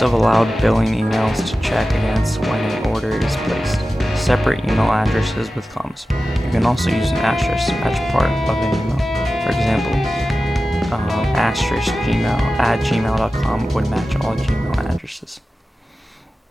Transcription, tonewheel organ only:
0.23 E3 G#3 A#3 C#4
1.01 E3 G#3 A#3 C#4
1.38 D#4 G#4
1.54 A#3 E4
1.80 G#3 C#4
1.90 D#3 F#3 A#3 C#4
2.17 D#3 F#3 A#3 D#4
3.12 D#3 F#3 A#3 C#4
3.38 D#3 F#3 A#3 D#4
3.64 D#3 F#3 A#3 C#4
4.01 D#3 F#3 A#3 C#4
4.27 D#3 F#3 A#3 C#4
4.69 D#3 F#3 A#3 C#4
5.05 D#3 F#3 A#3 C#4
6.10 F3 G#3 B3 E4
6.78 F3 G#3 B3 E4
7.15 F3 G#3 B3 E4
7.68 F3 G#3 B3 E4
8.20 F3 G#3 B3 E4
9.15 F3 G#3 B3 E4
10.04 F3 G#3 B3 E4
10.31 F3 G#3 B3 E4
10.98 F3 G#3 B3 C#4
11.35 F3 G#3 B3 E4
11.87 F3 G#3 B3 E4
12.40 F3 G#3 B3 E4
13.34 F3 G#3 B3 D#4
13.40 E4
13.97 C#5
14.22 F3 G#3 B3 E4
14.49 F3 G#3 B3 E4

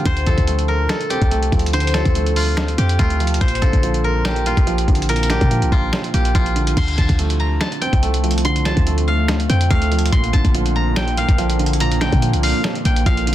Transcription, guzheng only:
Already playing: F4 G4 A#4
0.06 C5
0.27 A4
0.68 A#4
0.89 A4
1.10 G4
1.73 C5
1.94 A4
2.36 F4
2.78 G4
2.99 F4
3.41 C5
3.62 A4
4.04 A#4
4.25 G4
4.47 F4
5.09 A#4
5.30 G4
5.72 F4
6.14 G4
6.35 F4
6.78 C6
6.98 A5
7.40 A#5
7.61 A5
7.81 G5
8.45 C6
8.65 A5
9.08 F5
9.49 G5
9.70 F5
10.12 C6
10.33 A5
10.76 A#5
10.96 G5
11.18 F5
11.81 A#5
12.01 G5
12.43 F5
12.85 G5
13.06 F5

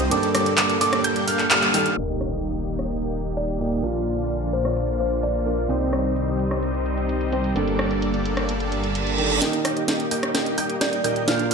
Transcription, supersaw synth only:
0.12 G3 A#3 D4 A4 D5
0.35 G3 A#3 D4 A4 D5
0.58 G3 A#3 D4 A4 D5
0.81 G3 A#3 D4 A4 D5
1.05 G3 A#3 D4 A4 G5
1.28 G3 A#3 D4 A4 F5
1.51 G3 A#3 D4 A4 F5
1.74 G3 A#3 D4 A4 F5
1.97 A#3 D#4 D#5
3.83 A#3 D4 F4 D5 F5
5.70 G3 C4 D#4 C5 D#5
7.56 G3 A#3 D4 A4 D5
9.42 A#3 D#4 G4 D#5 G5
9.65 A#3 D#4 G4 D#5 G5
9.88 A#3 D#4 G4 D#5 G5
10.11 A#3 D#4 G4 D#5 G5
10.35 A#3 D#4 G4 D#5 G5
10.58 A#3 D#4 G4 D#5 G5
10.81 A#3 D#4 G4 D#5 G5
11.04 A#3 D#4 G4 D#5 G5
11.28 A#3 D4 F4 D5 F5

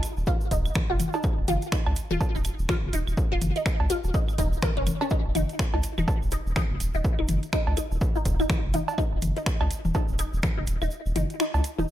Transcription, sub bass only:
0.17 D#1
0.51 D#1
0.90 F1
1.38 D#1
1.48 F#1
1.86 C#2
2.11 D#1
2.35 D#1
2.59 D#1
2.83 F#1
2.93 D#1
3.07 D#1
3.32 D#1
3.42 F#1
3.80 C#2
4.04 D#1
4.38 D#1
4.77 F1
5.25 D#1
5.35 F#1
5.74 C#2
5.98 D#1
6.22 D#1
6.46 D#1
6.70 F#1
6.80 D#1
6.95 D#1
7.19 D#1
7.29 F#1
7.67 C#2
7.91 D#1
8.25 D#1
8.64 F1
9.12 D#1
9.22 F#1
9.61 C#2
9.85 D#1
10.09 D#1
10.33 D#1
10.57 F#1
10.67 D#1
10.82 D#1
11.06 D#1
11.16 F#1
11.54 C#2
11.79 D#1

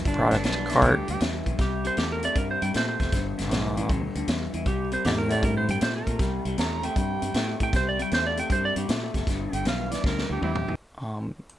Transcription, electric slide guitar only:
0.08 D4
0.46 D4
1.61 G4
1.87 C5
1.98 G4
2.12 A#4
2.25 D5
2.38 A#4
2.51 C5
2.62 G5
2.77 C5
2.89 C5
4.68 G4
4.94 C5
5.06 G4
5.18 A#4
5.32 D5
5.45 A#4
5.57 C5
5.71 G5
5.83 C5
5.96 A#4
7.63 G5
7.76 C5
7.89 D5
8.02 G5
8.14 C5
8.27 D5
8.40 G5
8.52 C5
8.65 D5
8.78 G4

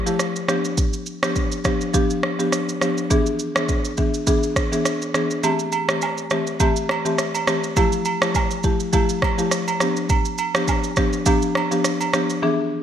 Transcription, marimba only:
0.06 F3 A3 E4 G4
0.48 F3 B3 D4 G4
1.22 F3 B3 D4 G4
1.65 F3 B3 D4 G4
1.94 F3 B3 D4 G4
2.39 F3 B3 D4 G4
2.81 F3 B3 D4 G4
3.10 E3 B3 D4 G#4
3.55 E3 B3 D4 G#4
3.98 E3 B3 D4 G#4
4.27 E3 B3 D4 G#4
4.72 E3 B3 D4 G#4
5.14 E3 B3 D4 G#4
5.43 E3 A3 C4 G4
5.88 E3 A3 C4 G4
6.31 E3 A3 C4 G4
6.60 E3 A3 C4 G4
7.05 E3 A3 C4 G4
7.47 E3 A3 C4 G4
7.76 F3 A3 E4 G4
8.22 F3 A3 E4 G4
8.64 F3 A3 E4 G4
8.93 F3 A3 E4 G4
9.38 F3 A3 E4 G4
9.80 F3 B3 D4 G4
10.55 F3 B3 D4 G4
10.97 F3 B3 D4 G4
11.26 F3 B3 D4 G4
11.71 F3 B3 D4 G4
12.13 F3 B3 D4 G4
12.42 E3 B3 D4 G#4

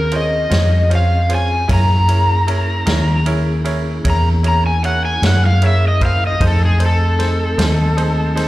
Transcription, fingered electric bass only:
Already playing: D#2
0.51 F2
1.69 F#2
2.87 D#2
4.04 E2
5.22 F#2
6.41 F2
7.58 D#2

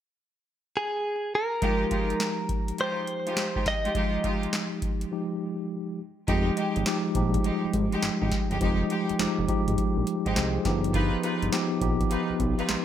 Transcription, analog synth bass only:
6.28 F1
6.76 G#1
7.15 A#1
7.64 G#1
7.74 G#1
8.03 G#1
8.22 G#1
8.51 G1
8.61 F1
9.10 F1
9.20 F1
9.39 F1
9.68 G#1
9.97 A#1
10.26 G#1
10.36 C2
10.65 G1
11.42 G1
11.82 A#1
12.30 B1
12.40 B1
12.69 A#1

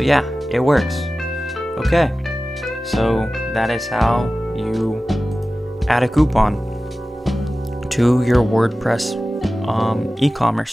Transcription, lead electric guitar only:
Already playing: A4
0.81 D5
1.20 C5
1.56 A4
1.82 B4
1.90 C5
2.26 D5
2.63 C5
3.13 B4
3.35 C5
3.69 D5
4.06 A4

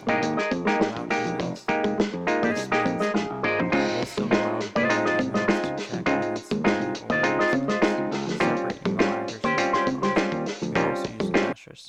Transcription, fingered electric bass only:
0.09 C2
0.22 D#2
0.52 F2
0.81 muted fingered electric bass stroke
0.97 A#1
1.26 E1
1.40 F1
1.84 F1
1.98 muted fingered electric bass stroke
2.14 F2
2.43 A#1
2.56 C2
2.86 F2
3.14 A#1
3.30 C2
3.59 A#1
3.73 C#2
4.18 D#2
4.61 muted fingered electric bass stroke
4.76 C#2
5.19 C2
5.48 muted fingered electric bass stroke
5.64 C#2
5.92 C2
6.07 C#2
6.52 D#2
6.80 C2
7.10 D#2
7.24 C#2
7.53 C#3
7.98 C#2
8.11 C#2
8.27 D2
8.41 D#2
8.86 F2
9.29 muted fingered electric bass stroke
9.44 D#2
9.87 C#2
10.17 muted fingered electric bass stroke
10.32 D#2
10.62 D2
10.76 D#2
11.20 F2
11.49 C#2

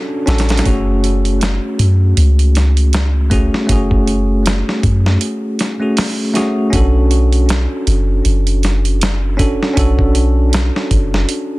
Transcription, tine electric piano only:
Already playing: C#4 D4 F#4 A4
0.26 C#4 D4 F#4 A4
0.63 A3 C#4 F#4
0.69 G#4
3.30 A3 C#4 F#4 G#4
3.67 A3 C#4 F#4
3.72 G#4
5.80 A3 C#4 F#4 G#4
6.34 A3 C#4 F#4 G#4
6.70 C#4 D4 F#4
6.76 A4
9.37 C#4 D4 F#4 A4
9.74 C#4 D4 F#4
9.79 A4

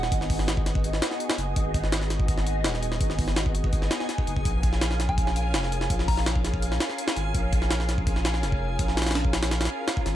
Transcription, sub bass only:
Already playing: D#1
0.12 G#1
1.38 F#1
1.56 G#1
2.65 D#1
3.01 G#1
4.27 F#1
4.45 A#1
5.54 F1
5.90 A#1
7.17 G#1
7.35 A#1
8.43 F1
8.79 A#1
10.06 G#1

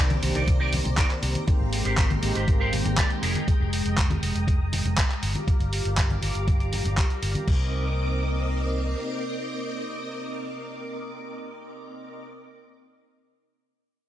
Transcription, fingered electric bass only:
Already playing: C2
0.23 C2
0.35 C2
0.85 C2
1.23 C2
1.48 muted fingered electric bass stroke
1.60 G#1
1.85 G#1
2.23 G#1
2.35 G#1
2.85 G#1
3.23 F1
3.48 muted fingered electric bass stroke
3.60 F1
3.85 F1
4.23 F1
4.35 F1
4.85 F1
5.23 G1
5.48 muted fingered electric bass stroke
5.60 G1
5.85 G1
6.23 G1
6.35 G1
6.85 G1
7.23 G1
7.48 C2

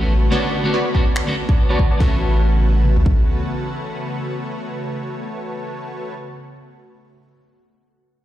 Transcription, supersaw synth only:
Already playing: A3 F#4 B4 C#5 A5
0.32 B3 F#4 C#5 D5 A5
0.74 B3 F#4 C#5 D5 B5
0.95 B3 F#4 C#5 D5 A5
1.49 B3 F#4 C#5 D5 A5
1.70 B3 F#4 C#5 D5 A5
1.91 B3 F#4 C#5 D5 A5
2.00 A3 F#4 B4 C#5 A5

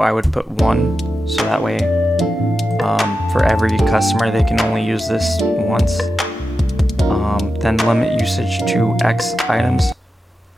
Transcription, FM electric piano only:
0.59 F3 C4 D4 E4 A4
2.19 E3 F3 C4 D4 A4
3.79 G3 A3 D4 F4 A4
3.86 A#3
5.39 G3 A3 D4 F4 A4
5.46 A#3
6.98 F#3 C#4 D#4 F4 A#4
8.59 F3 F#3 C#4 D#4 A#4

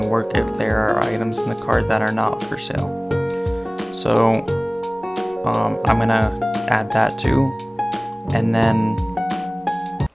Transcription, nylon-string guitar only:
0.35 G#4
0.88 F4
1.38 G#4
1.72 A#4
2.26 G#4
3.11 A#4
3.65 F#4
4.14 G#4
4.48 A#4
5.03 F#4
5.87 G#5
6.41 F5
6.90 G#5
7.24 A#5
7.79 G#5
8.63 A#5
9.17 F#5
9.67 G#5
10.01 A#5

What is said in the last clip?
work if there are items in the cart that are not for sale. So um, I'm going to add that too. And then